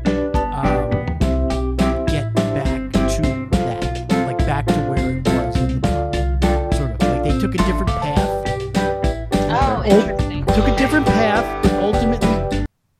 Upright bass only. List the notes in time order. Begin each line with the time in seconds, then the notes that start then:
Already playing: B1
0.34 G1
0.64 A1
0.92 B1
1.21 C2
1.51 B1
2.08 A1
2.65 G1
2.95 G1
3.24 G1
3.53 F1
3.82 B1
4.39 A1
4.97 F1
5.27 B1
5.55 C2
5.84 D2
6.13 C2
6.72 B1
7.30 A1
7.59 A1
7.88 F1
8.17 G1
8.46 B1
9.04 A1
9.34 G1
9.48 A1
9.77 B1
10.06 G1
10.20 G1
10.34 F1
10.49 G1
10.77 A1
11.36 G1
11.93 F1
12.22 F1
12.52 G1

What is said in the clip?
um, get back to that like back to where it was in the book sort of like they took a different path Oh, Ul- interesting. took a different path but ultimately